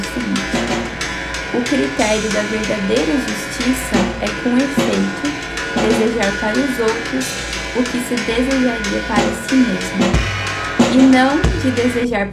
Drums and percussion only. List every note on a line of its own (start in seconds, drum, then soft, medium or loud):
0.03 ride medium
0.20 ride soft
0.35 ride medium
0.53 snare soft
0.67 snare soft
0.67 ride medium
0.85 ride soft
1.01 ride medium
1.34 ride medium
1.66 ride medium
1.83 ride soft
1.99 open hi-hat medium
2.15 ride soft
2.31 ride medium
2.63 ride medium
2.96 ride medium
3.28 ride medium
3.60 ride medium
3.94 snare soft
3.94 ride medium
4.26 ride medium
4.59 ride medium
4.77 snare medium
4.93 ride medium
5.25 ride medium
5.42 ride soft
5.57 ride medium
5.76 snare soft
5.90 snare soft
5.90 ride medium
6.07 ride soft
6.22 ride medium
6.54 ride medium
6.88 ride medium
7.05 ride soft
7.20 open hi-hat medium
7.38 ride soft
7.52 ride medium
7.85 ride medium
8.17 ride medium
8.51 ride medium
8.84 ride medium
9.16 snare medium
9.16 ride medium
9.48 ride medium
9.81 ride medium
10.00 snare medium
10.14 kick medium
10.14 crash medium
10.14 ride medium
10.46 ride medium
10.64 ride soft
10.79 snare loud
10.79 ride medium
10.98 snare soft
11.12 ride medium
11.30 ride soft
11.44 kick loud
11.44 ride loud
11.77 ride medium